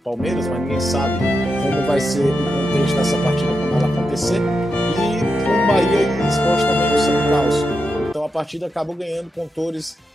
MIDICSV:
0, 0, Header, 1, 5, 480
1, 0, Start_track
1, 0, Tempo, 502934
1, 190, Time_signature, 4, 2, 24, 8
1, 4508, Tempo, 495458
1, 7805, End_track
2, 0, Start_track
2, 0, Title_t, "Violin"
2, 0, Program_c, 0, 40
2, 675, Note_on_c, 0, 72, 62
2, 898, Note_off_c, 0, 72, 0
2, 913, Note_on_c, 0, 77, 61
2, 1148, Note_off_c, 0, 77, 0
2, 1155, Note_on_c, 0, 76, 65
2, 1387, Note_off_c, 0, 76, 0
2, 1396, Note_on_c, 0, 79, 64
2, 1637, Note_on_c, 0, 77, 62
2, 1651, Note_off_c, 0, 79, 0
2, 1871, Note_off_c, 0, 77, 0
2, 1877, Note_on_c, 0, 76, 61
2, 1953, Note_off_c, 0, 76, 0
2, 2117, Note_on_c, 0, 74, 75
2, 3761, Note_off_c, 0, 74, 0
2, 4505, Note_on_c, 0, 74, 69
2, 4731, Note_off_c, 0, 74, 0
2, 4744, Note_on_c, 0, 81, 69
2, 4822, Note_off_c, 0, 81, 0
2, 4983, Note_on_c, 0, 79, 64
2, 5220, Note_on_c, 0, 82, 72
2, 5234, Note_off_c, 0, 79, 0
2, 5456, Note_on_c, 0, 81, 79
2, 5470, Note_off_c, 0, 82, 0
2, 5691, Note_off_c, 0, 81, 0
2, 5697, Note_on_c, 0, 79, 68
2, 5774, Note_off_c, 0, 79, 0
2, 5942, Note_on_c, 0, 77, 94
2, 7594, Note_off_c, 0, 77, 0
2, 7805, End_track
3, 0, Start_track
3, 0, Title_t, "Viola"
3, 0, Program_c, 1, 41
3, 194, Note_on_c, 1, 65, 45
3, 642, Note_off_c, 1, 65, 0
3, 673, Note_on_c, 1, 65, 46
3, 1154, Note_on_c, 1, 67, 49
3, 1168, Note_off_c, 1, 65, 0
3, 2103, Note_off_c, 1, 67, 0
3, 2109, Note_on_c, 1, 69, 54
3, 3992, Note_off_c, 1, 69, 0
3, 4028, Note_on_c, 1, 70, 52
3, 4498, Note_off_c, 1, 70, 0
3, 4506, Note_on_c, 1, 70, 49
3, 4980, Note_off_c, 1, 70, 0
3, 4988, Note_on_c, 1, 70, 58
3, 5924, Note_off_c, 1, 70, 0
3, 5941, Note_on_c, 1, 69, 59
3, 7386, Note_on_c, 1, 67, 60
3, 7400, Note_off_c, 1, 69, 0
3, 7805, Note_off_c, 1, 67, 0
3, 7805, End_track
4, 0, Start_track
4, 0, Title_t, "Grand piano"
4, 0, Program_c, 2, 0
4, 184, Note_on_c, 2, 29, 42
4, 186, Note_on_c, 2, 41, 46
4, 381, Control_c, 2, 64, 127
4, 422, Note_off_c, 2, 29, 0
4, 423, Note_off_c, 2, 41, 0
4, 430, Note_on_c, 2, 60, 37
4, 434, Note_on_c, 2, 69, 33
4, 436, Note_on_c, 2, 72, 41
4, 648, Note_off_c, 2, 60, 0
4, 650, Note_off_c, 2, 69, 0
4, 652, Note_off_c, 2, 72, 0
4, 666, Note_on_c, 2, 41, 44
4, 668, Note_on_c, 2, 29, 42
4, 903, Note_off_c, 2, 41, 0
4, 904, Note_off_c, 2, 29, 0
4, 913, Note_on_c, 2, 60, 31
4, 915, Note_on_c, 2, 69, 33
4, 918, Note_on_c, 2, 72, 38
4, 1128, Note_off_c, 2, 60, 0
4, 1129, Note_off_c, 2, 69, 0
4, 1131, Note_off_c, 2, 72, 0
4, 1145, Note_on_c, 2, 48, 48
4, 1150, Note_on_c, 2, 36, 53
4, 1169, Control_c, 2, 64, 0
4, 1323, Control_c, 2, 64, 127
4, 1379, Note_off_c, 2, 48, 0
4, 1379, Note_on_c, 2, 60, 33
4, 1382, Note_off_c, 2, 36, 0
4, 1383, Note_on_c, 2, 67, 34
4, 1388, Note_on_c, 2, 72, 41
4, 1598, Note_off_c, 2, 60, 0
4, 1600, Note_off_c, 2, 67, 0
4, 1603, Note_off_c, 2, 72, 0
4, 1624, Note_on_c, 2, 36, 43
4, 1626, Note_on_c, 2, 48, 41
4, 1857, Note_off_c, 2, 36, 0
4, 1859, Note_off_c, 2, 48, 0
4, 1863, Note_on_c, 2, 60, 32
4, 1868, Note_on_c, 2, 67, 32
4, 1872, Note_on_c, 2, 72, 34
4, 2081, Note_off_c, 2, 60, 0
4, 2084, Note_off_c, 2, 67, 0
4, 2086, Note_off_c, 2, 72, 0
4, 2100, Note_on_c, 2, 50, 42
4, 2102, Note_on_c, 2, 38, 45
4, 2125, Control_c, 2, 64, 0
4, 2299, Control_c, 2, 64, 127
4, 2337, Note_off_c, 2, 50, 0
4, 2338, Note_off_c, 2, 38, 0
4, 2346, Note_on_c, 2, 57, 38
4, 2348, Note_on_c, 2, 65, 40
4, 2353, Note_on_c, 2, 77, 44
4, 2563, Note_off_c, 2, 57, 0
4, 2564, Note_off_c, 2, 65, 0
4, 2567, Note_off_c, 2, 77, 0
4, 2586, Note_on_c, 2, 50, 43
4, 2587, Note_on_c, 2, 38, 48
4, 2820, Note_off_c, 2, 50, 0
4, 2821, Note_off_c, 2, 38, 0
4, 2833, Note_on_c, 2, 57, 33
4, 2835, Note_on_c, 2, 65, 34
4, 2840, Note_on_c, 2, 77, 35
4, 3048, Note_off_c, 2, 57, 0
4, 3048, Note_off_c, 2, 65, 0
4, 3051, Note_off_c, 2, 77, 0
4, 3070, Note_on_c, 2, 50, 49
4, 3072, Note_on_c, 2, 38, 42
4, 3303, Note_off_c, 2, 50, 0
4, 3304, Note_off_c, 2, 38, 0
4, 3308, Note_on_c, 2, 57, 40
4, 3314, Note_on_c, 2, 65, 35
4, 3320, Note_on_c, 2, 77, 41
4, 3525, Note_off_c, 2, 57, 0
4, 3528, Note_off_c, 2, 65, 0
4, 3531, Note_off_c, 2, 77, 0
4, 3542, Note_on_c, 2, 50, 47
4, 3544, Note_on_c, 2, 38, 50
4, 3778, Note_off_c, 2, 50, 0
4, 3780, Note_off_c, 2, 38, 0
4, 3783, Note_on_c, 2, 57, 35
4, 3786, Note_on_c, 2, 65, 34
4, 3791, Note_on_c, 2, 77, 41
4, 4002, Note_off_c, 2, 57, 0
4, 4004, Note_off_c, 2, 65, 0
4, 4006, Note_off_c, 2, 77, 0
4, 4026, Note_on_c, 2, 34, 54
4, 4029, Note_on_c, 2, 46, 49
4, 4047, Control_c, 2, 64, 0
4, 4179, Control_c, 2, 64, 127
4, 4261, Note_off_c, 2, 34, 0
4, 4262, Note_off_c, 2, 46, 0
4, 4267, Note_on_c, 2, 58, 43
4, 4269, Note_on_c, 2, 65, 35
4, 4274, Note_on_c, 2, 77, 41
4, 4483, Note_off_c, 2, 58, 0
4, 4484, Note_off_c, 2, 65, 0
4, 4487, Note_off_c, 2, 77, 0
4, 4503, Note_on_c, 2, 46, 51
4, 4505, Note_on_c, 2, 34, 49
4, 4740, Note_off_c, 2, 46, 0
4, 4741, Note_off_c, 2, 34, 0
4, 4750, Note_on_c, 2, 58, 37
4, 4750, Note_on_c, 2, 65, 35
4, 4756, Note_on_c, 2, 77, 40
4, 4967, Note_off_c, 2, 58, 0
4, 4967, Note_off_c, 2, 65, 0
4, 4970, Note_off_c, 2, 77, 0
4, 4981, Note_on_c, 2, 48, 46
4, 4985, Note_on_c, 2, 36, 55
4, 5010, Control_c, 2, 64, 0
4, 5172, Control_c, 2, 64, 127
4, 5218, Note_off_c, 2, 48, 0
4, 5220, Note_off_c, 2, 36, 0
4, 5226, Note_on_c, 2, 58, 42
4, 5230, Note_on_c, 2, 64, 40
4, 5231, Note_on_c, 2, 72, 48
4, 5442, Note_off_c, 2, 58, 0
4, 5444, Note_off_c, 2, 64, 0
4, 5444, Note_off_c, 2, 72, 0
4, 5455, Note_on_c, 2, 48, 51
4, 5459, Note_on_c, 2, 36, 51
4, 5692, Note_off_c, 2, 48, 0
4, 5694, Note_off_c, 2, 36, 0
4, 5701, Note_on_c, 2, 58, 41
4, 5707, Note_on_c, 2, 64, 38
4, 5708, Note_on_c, 2, 72, 45
4, 5918, Note_off_c, 2, 58, 0
4, 5922, Note_off_c, 2, 64, 0
4, 5922, Note_off_c, 2, 72, 0
4, 5937, Note_on_c, 2, 50, 56
4, 5939, Note_on_c, 2, 38, 57
4, 5962, Control_c, 2, 64, 0
4, 6101, Control_c, 2, 64, 127
4, 6174, Note_off_c, 2, 38, 0
4, 6174, Note_off_c, 2, 50, 0
4, 6175, Note_on_c, 2, 57, 41
4, 6177, Note_on_c, 2, 65, 45
4, 6181, Note_on_c, 2, 69, 49
4, 6396, Note_off_c, 2, 57, 0
4, 6397, Note_off_c, 2, 65, 0
4, 6399, Note_off_c, 2, 69, 0
4, 6417, Note_on_c, 2, 50, 52
4, 6418, Note_on_c, 2, 38, 53
4, 6656, Note_off_c, 2, 38, 0
4, 6656, Note_off_c, 2, 50, 0
4, 6657, Note_on_c, 2, 57, 41
4, 6661, Note_on_c, 2, 65, 42
4, 6666, Note_on_c, 2, 69, 49
4, 6879, Note_off_c, 2, 57, 0
4, 6882, Note_off_c, 2, 65, 0
4, 6884, Note_off_c, 2, 69, 0
4, 6904, Note_on_c, 2, 38, 49
4, 6904, Note_on_c, 2, 50, 56
4, 7139, Note_off_c, 2, 38, 0
4, 7139, Note_off_c, 2, 50, 0
4, 7151, Note_on_c, 2, 57, 43
4, 7157, Note_on_c, 2, 69, 49
4, 7158, Note_on_c, 2, 65, 46
4, 7366, Note_off_c, 2, 57, 0
4, 7369, Note_off_c, 2, 65, 0
4, 7369, Note_off_c, 2, 69, 0
4, 7389, Note_on_c, 2, 38, 51
4, 7390, Note_on_c, 2, 50, 53
4, 7622, Note_off_c, 2, 38, 0
4, 7622, Note_off_c, 2, 50, 0
4, 7628, Note_on_c, 2, 57, 44
4, 7632, Note_on_c, 2, 65, 45
4, 7636, Note_on_c, 2, 69, 51
4, 7805, Note_off_c, 2, 57, 0
4, 7805, Note_off_c, 2, 65, 0
4, 7805, Note_off_c, 2, 69, 0
4, 7805, End_track
5, 0, Start_track
5, 0, Title_t, "Cello"
5, 0, Program_c, 3, 42
5, 187, Note_on_c, 3, 57, 50
5, 638, Note_off_c, 3, 57, 0
5, 680, Note_on_c, 3, 57, 51
5, 1147, Note_off_c, 3, 57, 0
5, 1152, Note_on_c, 3, 55, 48
5, 2112, Note_on_c, 3, 53, 53
5, 2126, Note_off_c, 3, 55, 0
5, 4027, Note_off_c, 3, 53, 0
5, 4032, Note_on_c, 3, 53, 52
5, 4500, Note_off_c, 3, 53, 0
5, 4517, Note_on_c, 3, 53, 51
5, 4985, Note_on_c, 3, 52, 56
5, 4999, Note_off_c, 3, 53, 0
5, 5940, Note_on_c, 3, 50, 64
5, 5954, Note_off_c, 3, 52, 0
5, 7805, Note_off_c, 3, 50, 0
5, 7805, End_track
0, 0, End_of_file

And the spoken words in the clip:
Palmeiras, mas ninguém sabe como vai ser o contexto dessa partida quando ela acontecer. E com Bahia e Esporte também no seu encalço. Então a partida acabou ganhando contornos,